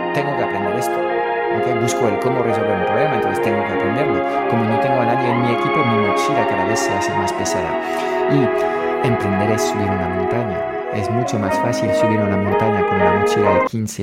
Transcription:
Already playing: grand piano F2, harp F2 C4 D#4 F4, viola section C4 F4, cello section F4, violin section G#4 D#5 A#5
0.03 grand piano C4
0.19 violin section F5
0.35 grand piano F4
0.64 viola section A#3, cello section G#4, grand piano D#5, violin section G#5
0.96 grand piano C5
1.11 viola section G#3, cello section A#4
1.27 grand piano F4
1.55 grand piano C3, viola section G#3, violin section G#4 F5, cello section G#4
1.89 grand piano C4
2.03 cello section G4, violin section A#4
2.19 grand piano F4
2.48 viola section A#3 G5, cello section G#4, grand piano D#5, violin section D#5
2.52 violin section A#4
2.81 grand piano C5
2.95 viola section C4, violin section G5
3.13 grand piano F4
3.24 harp C#3
3.28 harp C#4
3.33 harp F4
3.40 grand piano C#2, viola section C#4 F4, violin section G#4 C#5 F5, cello section A#4
3.74 grand piano C#4
3.88 cello section G#4, violin section G#4
4.06 grand piano F4
4.34 viola section C#4 D#4, cello section G4, violin section F5 G#5, grand piano F5
4.69 grand piano C#5
4.82 viola section C#4, cello section F4
5.03 grand piano F4
5.34 grand piano G#2, viola section F4, cello section G#4, violin section F5 C#6
5.69 grand piano C#4
5.85 viola section D#4
6.02 grand piano F4
6.34 viola section C#4 F4, cello section G4, grand piano F5, violin section A#5
6.69 grand piano C#5
6.85 viola section D#4, cello section F4
7.03 grand piano F4
7.18 harp E3
7.23 harp B3
7.28 harp E4
7.32 harp F#4, violin section A#5
7.38 grand piano E2, viola section E4 F#4, violin section F#4 E5, cello section G#4
7.73 grand piano B3
8.07 grand piano F#4
8.40 grand piano E5, violin section G#5
8.78 grand piano B4
9.13 grand piano F#4
9.47 grand piano B2
9.81 grand piano B3
10.15 grand piano F#4
10.49 grand piano E5
10.84 grand piano B4
10.98 cello section F4, flute F5
11.17 grand piano F#4
11.24 cello section C#4, flute C#5
11.32 harp G#2
11.36 harp A#3
11.41 harp D#4
11.48 double bass section G#1, grand piano G#2, viola section A#3, french horn section C4, cello section D#4, flute D#5, violin section D#5, clarinet D#5, oboe A#5
11.84 grand piano A#3
11.99 double bass section G#1, viola section A#3, french horn section A#3, violin section D#5, clarinet D#5, oboe A#5
12.19 grand piano G#4
12.50 double bass section G#1, french horn section G#3, viola section A#3, cello section G#4, grand piano D#5, violin section D#5, clarinet D#5, flute G#5, oboe A#5
12.84 grand piano A#4
12.96 double bass section G#1, french horn section A#3, viola section A#3, violin section D#5, clarinet D#5, oboe A#5
13.15 grand piano G#4
13.43 double bass section G#1, grand piano D#3, viola section A#3, french horn section C4, cello section C5, violin section D#5, clarinet D#5, oboe A#5, flute C6

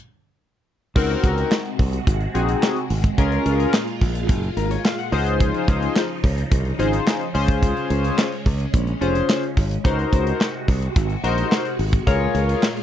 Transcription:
0.95 fingered electric bass C#2, string machine C3 G#3 F#4, analog polysynth C4 D#4 F#4 A#4, kick, crash
1.10 closed hi-hat
1.24 fingered electric bass C#2, kick, closed hi-hat
1.38 closed hi-hat
1.52 snare, clap
1.66 closed hi-hat
1.79 fingered electric bass C2, kick, open hi-hat
1.93 closed hi-hat
2.07 fingered electric bass G#1, kick, closed hi-hat
2.21 closed hi-hat
2.34 fingered electric bass A#1, analog polysynth C4 D#4 F#4 G#4, closed hi-hat
2.49 closed hi-hat
2.63 snare, clap
2.76 closed hi-hat
2.90 fingered electric bass G#1, open hi-hat
3.04 kick, closed hi-hat
3.18 fingered electric bass C#2, string machine A#2 F4, analog polysynth C#4 F4 G#4 A#4, kick, closed hi-hat
3.32 closed hi-hat
3.46 fingered electric bass C#2, closed hi-hat
3.60 closed hi-hat
3.74 snare, clap
3.88 closed hi-hat
4.01 fingered electric bass A#1, kick, open hi-hat
4.15 closed hi-hat
4.29 fingered electric bass F#1, kick, closed hi-hat
4.43 closed hi-hat
4.57 fingered electric bass G#1, analog polysynth A#4, closed hi-hat
4.71 analog polysynth C#5, closed hi-hat
4.85 analog polysynth F5, snare, clap
4.98 analog polysynth F#5, closed hi-hat
5.12 fingered electric bass C#2, string machine C#3 F3 D#4, analog polysynth D#4 F4 G#4 C5, open hi-hat
5.27 closed hi-hat
5.40 kick, closed hi-hat
5.54 closed hi-hat
5.68 fingered electric bass C#2, kick, closed hi-hat
5.82 closed hi-hat
5.96 snare, clap
6.24 fingered electric bass C#2, kick, open hi-hat
6.38 closed hi-hat
6.52 fingered electric bass C2, kick, closed hi-hat
6.65 closed hi-hat
6.79 fingered electric bass G#1, analog polysynth D#4 F4 G#4 C5, closed hi-hat
6.93 closed hi-hat
7.07 snare, clap
7.21 closed hi-hat
7.34 fingered electric bass C#2, string machine G#3 C#4, analog polysynth C#4 F4 G#4 C5, open hi-hat
7.48 kick, closed hi-hat
7.63 kick, closed hi-hat
7.77 closed hi-hat
7.90 fingered electric bass C#2, closed hi-hat
8.04 closed hi-hat
8.18 snare, clap
8.32 closed hi-hat
8.46 fingered electric bass C#2, kick, open hi-hat
8.60 closed hi-hat
8.74 fingered electric bass A#1, kick, closed hi-hat
8.87 closed hi-hat
9.01 fingered electric bass F1, analog polysynth C#4 F4 G#4 C5, closed hi-hat
9.15 closed hi-hat
9.29 snare, clap
9.43 closed hi-hat
9.57 fingered electric bass G#1, kick, open hi-hat
9.71 closed hi-hat
9.84 fingered electric bass C#2, string machine C3 G#3 F#4, analog polysynth D#4 F#4 A#4 C5, kick, closed hi-hat
9.99 closed hi-hat
10.13 fingered electric bass C#2, kick, closed hi-hat
10.27 closed hi-hat
10.41 snare, clap
10.68 fingered electric bass C2, kick, open hi-hat
10.82 closed hi-hat
10.96 fingered electric bass G#1, kick, closed hi-hat
11.10 closed hi-hat
11.23 fingered electric bass A#1, analog polysynth D#4 F#4 A#4 C5, closed hi-hat
11.38 closed hi-hat
11.52 snare, clap
11.65 closed hi-hat
11.79 fingered electric bass G#1, open hi-hat
11.93 kick, closed hi-hat
12.07 fingered electric bass C#2, string machine A#2 F4, analog polysynth F4 G#4 A#4 C#5, kick, closed hi-hat
12.34 fingered electric bass C#2, closed hi-hat
12.49 closed hi-hat
12.63 snare, clap
12.77 closed hi-hat

